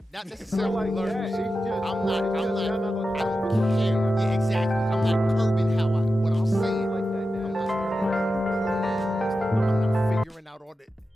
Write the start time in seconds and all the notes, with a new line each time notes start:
0.52 G3 G4
0.58 A4 A#4
0.63 F5
1.33 A4 F5
1.55 A#4 G5
1.71 C5 A5
1.92 A4 F5
2.03 G3 G4
2.07 A#4 C5
2.12 D5 F5
3.04 D5 A#5
3.21 A#4 G5
3.43 F4 D5
3.52 A2 A3
3.57 G4 C5
3.63 E5
3.95 G4 E5
4.17 G5
4.55 C5 A5
4.70 G5
4.92 G4 E5
5.02 A2 A3
5.07 F4 G4
5.11 C5 E5
6.52 G3 G4
6.58 A4 A#4
6.63 F5
7.55 C5 A5
7.69 E5 C6
7.92 D5 A#5
8.02 G3 G4
8.06 A#4 C5
8.11 D5 F5
8.46 A4 F5
8.67 C5 A5
8.83 D5 A#5
9.21 A#4 G5
9.41 A4 F5
9.51 A2 A3
9.57 G4 C5
9.62 E5
9.95 C5 A5
10.17 E5 C6